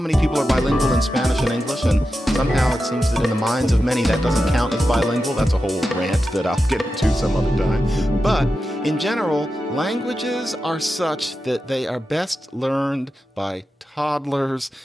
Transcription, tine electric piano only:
0.13 0.66 A3 loud
0.13 0.66 E4 medium
0.13 0.66 F#4 medium
0.13 0.66 G4 medium
0.13 0.66 D5 loud
0.72 0.78 A3 loud
0.72 0.78 E4 medium
0.72 0.78 F#4 loud
0.72 0.78 G4 loud
0.72 0.78 D5 loud
0.80 0.99 A3 medium
0.80 0.99 E4 medium
0.80 0.99 F#4 medium
0.80 0.99 G4 medium
0.80 0.99 D5 medium
1.24 1.44 A3 medium
1.24 1.44 E4 medium
1.24 1.44 F#4 medium
1.24 1.44 G4 medium
1.24 1.44 D5 medium
2.49 2.56 B3 medium
2.49 2.56 F#4 medium
2.49 2.57 G#4 medium
2.49 2.57 A4 medium
2.49 2.57 E5 loud
2.58 2.72 B3 medium
2.58 2.72 F#4 medium
2.58 2.72 G#4 medium
2.58 2.72 A4 medium
2.58 2.72 E5 loud
2.80 2.99 B3 medium
2.80 2.99 F#4 medium
2.80 2.99 G#4 medium
2.80 2.99 A4 medium
2.80 2.99 E5 medium
4.27 4.34 E3 loud
4.27 4.34 B3 loud
4.27 4.34 C#4 loud
4.27 4.34 D4 loud
4.27 4.34 A4 loud
4.36 4.55 E3 medium
4.36 4.55 B3 medium
4.36 4.55 C#4 medium
4.36 4.55 D4 medium
4.36 4.55 A4 medium
4.80 4.99 E3 medium
4.80 4.99 B3 medium
4.80 4.99 C#4 medium
4.80 4.99 D4 medium
4.80 4.99 A4 medium
7.02 11.20 A3 medium
7.02 11.20 E4 medium
7.02 11.20 F#4 medium
7.02 11.20 G4 medium
7.02 11.20 D5 medium

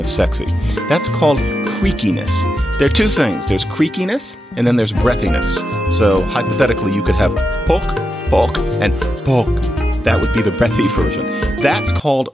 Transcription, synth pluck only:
4.97 5.26 D#4 loud
5.27 5.55 F5 medium
5.57 5.73 D#5 medium
6.77 7.04 F4 medium
7.07 7.34 G#5 medium
7.36 7.65 D#5 loud
7.97 8.13 A#4 medium
8.57 8.73 G4 medium
9.47 9.74 F4 medium
9.77 10.06 D#4 loud
10.07 10.36 D#5 medium
10.37 10.53 C5 medium
11.58 11.84 F4 medium
11.88 12.00 F5 medium

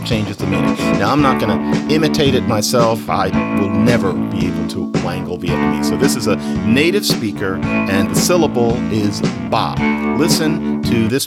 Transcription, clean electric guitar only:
0.13 muted clean electric guitar stroke soft
0.26 muted clean electric guitar stroke soft
0.52 0.70 A3 medium
0.52 0.70 C#4 medium
0.52 0.70 E4 medium
0.52 0.69 B4 medium
0.78 0.96 A3 medium
0.78 0.96 C#4 medium
0.78 0.96 E4 loud
0.78 0.96 B4 medium
1.17 3.31 D3 medium
1.17 3.32 A3 medium
1.17 3.32 D4 medium
1.17 3.32 F#4 medium
1.17 3.36 A4 medium
3.32 5.49 A3 medium
3.32 5.46 C#4 medium
3.32 5.47 E4 loud
3.32 5.48 B4 medium
5.48 7.61 D3 medium
5.48 7.62 A3 medium
5.48 7.62 D4 medium
5.48 7.62 F#4 medium
5.48 7.65 A4 loud
7.62 9.76 A3 medium
7.62 9.76 C#4 medium
7.62 9.76 E4 medium
7.62 9.77 B4 medium
9.76 11.10 D3 medium
9.76 11.10 A3 medium
9.76 11.10 D4 medium
9.76 11.10 F#4 medium
9.76 11.10 A4 loud

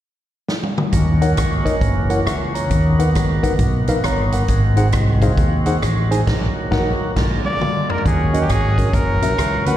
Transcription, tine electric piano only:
0.93 1.62 D#3 medium
1.22 1.30 D#4 medium
1.22 1.30 A#4 medium
1.22 1.30 C#5 medium
1.22 1.30 F#5 medium
1.65 1.74 D#4 medium
1.65 1.74 A#4 medium
1.65 1.74 C#5 medium
1.65 1.75 D#5 medium
2.10 2.19 E4 medium
2.10 2.19 A#4 medium
2.10 2.19 C#5 medium
2.10 2.19 F#5 medium
2.26 2.53 E5 medium
2.26 2.53 C#6 medium
2.55 2.97 C#5 medium
2.55 2.97 A#5 medium
2.71 3.40 D#3 medium
2.99 3.08 D#4 medium
2.99 3.08 A#4 medium
2.99 3.08 B4 medium
2.99 3.08 F#5 medium
3.43 3.52 D#4 medium
3.43 3.52 A#4 medium
3.43 3.53 B4 medium
3.43 3.53 F#5 medium
3.88 3.97 D#4 medium
3.88 3.98 A#4 medium
3.88 3.98 B4 medium
3.88 3.98 F5 medium
4.05 4.32 C#5 medium
4.05 4.32 A#5 medium
4.33 4.76 A#4 medium
4.33 4.75 F#5 medium
4.49 5.18 G#2 medium
4.77 4.86 D#4 medium
4.77 4.87 G#4 medium
4.77 4.86 C5 medium
4.77 4.86 F#5 medium
5.22 5.31 D#4 medium
5.22 5.31 G#4 medium
5.22 5.31 C5 medium
5.22 5.31 F5 medium
5.66 5.75 D#4 medium
5.66 5.75 G#4 medium
5.66 5.76 C5 medium
5.66 5.75 F#5 medium
6.11 6.20 D#4 medium
6.11 6.20 G#4 medium
6.11 6.20 C5 medium
6.11 6.20 G#5 medium
6.71 6.91 D#4 medium
6.71 6.91 F#4 medium
6.71 6.91 A#4 medium
6.71 6.91 F#5 medium
8.05 8.74 D#3 medium
8.33 8.42 C#4 medium
8.33 8.42 F#4 medium
8.33 8.43 A#4 medium
8.33 8.43 D#5 medium
8.79 8.87 C#4 medium
8.79 8.87 F#4 medium
8.79 8.87 A#4 medium
8.79 8.87 C#5 medium
9.22 9.31 C#4 medium
9.22 9.32 F#4 medium
9.22 9.32 A#4 medium
9.22 9.32 E5 medium
9.67 9.76 C#4 medium
9.67 9.76 F#4 medium
9.67 9.76 A#4 medium
9.67 9.76 F#5 medium

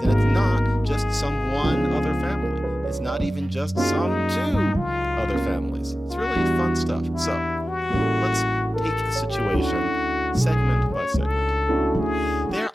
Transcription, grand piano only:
0.05 1.63 F#3 soft
0.05 1.63 A#3 soft
0.05 1.61 B3 soft
0.05 1.63 D#4 soft
0.05 1.64 G#4 soft
1.62 3.19 F3 soft
1.62 3.19 B3 soft
1.62 3.20 C#4 soft
1.62 3.21 D4 soft
1.67 3.22 G#4 soft
2.43 2.80 A#4 soft
2.64 2.96 B4 soft
2.84 3.06 C#5 soft
3.07 3.31 D5 soft
3.76 6.36 F#3 soft
3.76 5.31 A#3 soft
3.76 5.33 C#4 soft
3.76 6.38 D#4 soft
3.81 6.39 G#4 medium
5.33 6.36 A#3 soft
5.33 6.37 C#4 soft
5.33 6.37 A#4 soft
6.35 7.89 G3 soft
6.35 7.94 B3 soft
6.35 7.95 D4 soft
6.35 7.95 E4 soft
6.35 7.95 F#4 soft
7.90 9.54 G3 soft
7.90 9.55 A#3 soft
7.95 9.52 C#4 soft
7.95 9.53 E4 soft
8.01 9.59 A4 soft
8.76 9.40 A#4 soft
9.15 9.72 C#5 soft
9.53 10.04 A3 soft
9.53 10.05 C#4 soft
9.53 10.05 D4 soft
9.53 10.05 E4 soft
9.53 10.05 F#4 soft
11.69 11.91 A3 soft
11.69 11.92 C#4 soft
11.69 11.91 D4 soft
11.69 11.92 E4 soft
11.69 11.92 F#4 medium

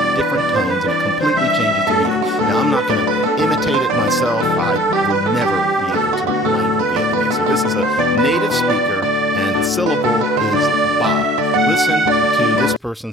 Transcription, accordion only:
0.00 0.20 D5 loud
0.19 0.36 B4 medium
0.36 0.54 D5 loud
0.54 0.71 C5 loud
0.69 0.86 B4 medium
0.87 1.18 D5 loud
1.21 1.37 C5 medium
1.36 1.89 E5 loud
1.89 2.07 A4 loud
2.08 2.23 F#4 medium
2.24 2.38 F#4 medium
2.39 2.74 A4 medium
2.74 2.90 B4 medium
2.90 3.08 D5 loud
3.09 3.25 B4 medium
3.24 3.39 A4 medium
3.41 3.59 A4 loud
3.58 3.75 B4 medium
3.75 3.91 C5 medium
3.91 4.07 D5 loud
4.08 4.23 C5 medium
4.25 4.35 B4 medium
4.36 4.41 B4 medium
4.41 4.58 A4 loud
4.61 4.77 B4 medium
4.77 4.92 A4 medium
4.93 5.11 G4 loud
5.12 5.28 B4 medium
5.27 5.42 A4 medium
5.44 5.92 G4 loud
5.90 5.94 B4 medium
5.96 6.14 A4 loud
6.13 6.24 F#4 medium
6.26 6.29 G4 medium
6.31 6.47 F#4 medium
6.46 6.81 A4 medium
6.81 6.96 B4 medium
6.96 7.13 D5 medium
7.16 7.32 B4 medium
7.32 7.47 A4 medium
7.48 7.66 A4 loud
7.66 7.83 B4 medium
7.82 7.99 C5 medium
7.99 8.15 D5 loud
8.18 8.48 B4 medium
8.49 8.68 B4 medium
8.68 9.00 D5 medium
9.01 9.66 D5 medium
9.88 10.02 B4 medium
10.03 10.22 A4 loud
10.23 10.37 B4 medium
10.38 10.53 C5 medium
10.55 11.06 D5 loud
11.05 11.40 E5 loud
11.41 11.57 D5 medium
11.57 12.09 F#5 loud
12.09 12.60 D5 loud
12.58 12.71 B4 medium

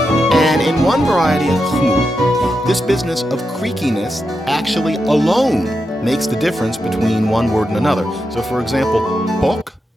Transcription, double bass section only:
0.09 0.17 E1 medium
0.31 0.39 F1 medium
0.54 0.62 F1 medium
0.77 0.85 F1 medium
1.00 1.08 F1 medium
1.24 1.32 F#1 medium
1.48 1.56 F#1 medium
1.71 1.79 B1 medium
1.95 2.03 B1 medium
2.19 2.27 B1 medium
2.42 2.50 B1 medium
2.66 2.74 B1 medium
2.90 2.98 B1 medium

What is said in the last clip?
And in one variety of Khmu, this business of creakiness actually alone makes the difference between one word and another. So, for example, pok